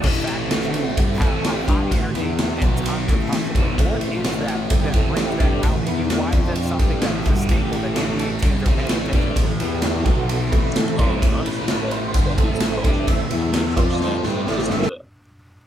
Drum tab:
CC |x---------------|----------------|----------------|----------------|
RD |--x-x-x-x-x-x-x-|x-x-x-x-x-x-x-x-|x-x-x-x-x-x-x-x-|x-x-x-x-x-x-x-x-|
SD |----o-------o---|----o-------oo--|----o-------o---|----o-------o--o|
BD |o-------o-o---o-|o-----o---o---o-|o-------o-o---o-|o-----o---o---o-|

CC |----------------|----------------|----------------|----------------|
RD |x-x-x-x-x-x-x-x-|x-x-x-x-x-x-x-x-|x-x-x-x-x-x-x-x-|x-x-x-x---------|
SD |----o------oo---|----o-o-----o---|---oo-------o---|----o-o-o-o-oooo|
BD |o-------o-o---o-|o-----o---o---o-|o-------o-o---o-|o-----o---------|